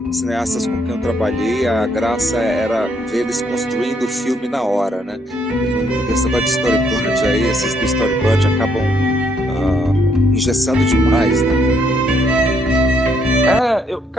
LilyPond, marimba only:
\new Staff \with { instrumentName = "Marimba" } { \time 7/4 \key g \mixolydian \tempo 4 = 155 c'4 a'8 c'4 a'8 c'4 a'8 c'4 e'8 c'4 | g'8 b4 g'8 b4 g'8 b4 g'8 b4 g'8 c'8 | b4 g'8 c'4 g'8 c'4 g'8 c'4 g'8 c'4 | g'8 c'4 g'8 c'4 g'8 d'4 f'8 c'4 g'8 c'8 |
b4 g'8 c'4 g'8 c'4 g'8 c'4 g'8 c'4 | }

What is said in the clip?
cineastas com quem eu trabalhei, a graça era ver eles construindo o filme na hora, né? Ele não negócio de storyboard Sim. aí, esses do storyboard acabam uh, engessando demais, né? É, eu,